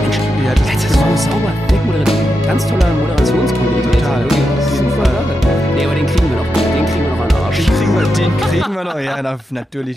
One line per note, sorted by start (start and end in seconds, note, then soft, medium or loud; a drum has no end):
0.00 0.52 G#1 medium
0.00 0.90 G#2 medium
0.00 0.94 F#3 medium
0.00 0.94 G#3 medium
0.00 0.53 C#4 medium
0.00 0.53 D#4 medium
0.00 0.85 D#4 medium
0.00 0.85 F#4 medium
0.00 0.97 F#4 medium
0.00 0.57 G#4 loud
0.00 0.86 G#4 medium
0.00 0.84 C5 medium
0.00 0.94 C5 medium
0.00 0.89 D#5 medium
0.19 snare soft
0.19 ride soft
0.56 0.91 G#1 medium
0.56 1.66 C#4 medium
0.56 1.66 E4 medium
0.56 1.70 A4 loud
0.56 kick medium
0.56 ride medium
0.92 1.64 A1 loud
0.92 2.02 C#3 medium
0.92 3.14 E3 medium
0.92 1.96 A3 medium
0.92 3.15 A3 medium
0.92 1.01 C4 soft
0.92 1.97 C#4 medium
0.92 1.97 E4 medium
0.92 3.14 E4 medium
0.92 1.97 G#5 medium
0.92 kick loud
0.92 ride medium
0.96 1.98 C#5 medium
1.01 3.18 C#4 medium
1.31 ride soft
1.69 2.77 G#1 medium
1.69 2.07 B4 medium
1.69 kick loud
1.69 ride medium
2.04 3.08 A3 medium
2.04 3.08 C#4 medium
2.04 3.09 E4 medium
2.04 3.09 G#4 medium
2.04 3.10 C#5 medium
2.04 snare loud
2.04 clap medium
2.04 ride medium
2.08 3.15 E4 medium
2.08 3.15 G#4 medium
2.08 2.78 C#5 medium
2.44 ride soft
2.81 3.15 A1 medium
2.81 3.17 C#5 medium
2.81 kick medium
2.81 ride medium
3.18 3.89 B1 loud
3.18 4.27 B2 medium
3.18 4.30 D#3 medium
3.18 4.31 F#3 medium
3.18 4.21 A3 medium
3.18 4.31 A3 medium
3.18 4.21 B3 medium
3.18 4.29 B3 medium
3.18 4.22 D#4 medium
3.18 4.28 D#4 medium
3.18 4.30 F#4 medium
3.18 4.22 F#4 medium
3.18 4.28 F#4 medium
3.18 3.26 A4 medium
3.18 4.32 B4 loud
3.18 kick medium
3.18 ride medium
3.27 4.26 B4 medium
3.55 ride soft
3.93 4.28 A1 loud
3.93 kick loud
3.93 ride medium
4.29 5.01 C#2 medium
4.29 5.42 C#3 medium
4.29 5.39 C#3 medium
4.29 5.42 G#3 medium
4.29 5.33 G#3 medium
4.29 5.42 B3 medium
4.29 5.33 C#4 medium
4.29 5.34 D4 medium
4.29 5.42 F4 medium
4.29 5.34 F4 medium
4.29 5.40 F4 medium
4.29 4.38 A4 soft
4.29 5.40 B4 medium
4.29 5.07 D5 medium
4.29 snare loud
4.29 clap medium
4.29 ride medium
4.40 5.38 B4 medium
4.68 ride soft
5.05 5.40 F1 medium
5.05 5.42 C#5 medium
5.05 kick loud
5.05 ride medium
5.41 6.13 F#1 loud
5.41 7.64 E3 medium
5.41 7.64 F#3 medium
5.41 5.48 G#3 medium
5.41 7.64 A3 medium
5.41 6.46 C#4 medium
5.41 7.64 C#4 medium
5.41 6.46 E4 medium
5.41 7.64 F#4 medium
5.41 6.46 F#4 medium
5.41 6.47 C#5 medium
5.41 kick medium
5.41 ride medium
5.46 6.48 A3 medium
5.46 6.20 E4 medium
5.46 6.20 B4 medium
5.80 ride soft
6.17 7.26 E1 loud
6.17 7.28 C#4 medium
6.17 7.28 E4 medium
6.17 kick loud
6.17 ride medium
6.22 7.32 A4 medium
6.53 7.57 A3 medium
6.53 7.58 C#4 medium
6.53 7.59 E4 medium
6.53 7.59 F#4 medium
6.53 snare loud
6.53 clap medium
6.53 ride medium
6.57 6.63 D#5 medium
6.64 7.63 E5 medium
6.92 ride soft
7.30 7.64 F#1 medium
7.30 7.69 C#5 medium
7.30 kick loud
7.30 ride medium
7.67 8.39 G#1 loud
7.67 8.63 G#2 medium
7.67 8.63 C3 medium
7.67 8.63 D#3 medium
7.67 8.63 F#3 medium
7.67 8.63 G#3 medium
7.67 8.63 C4 medium
7.67 8.63 D#4 medium
7.67 8.63 F#4 medium
7.67 8.63 C5 medium
7.67 kick loud
7.67 ride medium
8.05 ride soft
8.43 8.63 F#1 medium
8.43 ride medium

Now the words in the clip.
Mensch, Er hat das er gut so sauber wegmoderiert. Ganz toller Moderationskollege Total, jetzt. Wirklich auf jeden super Fall. Sache. Nee, aber den kriegen wir noch. Den kriegen wir noch an den Arsch. Den kriegen wir, den kriegen wir noch, ja, na, natürlich.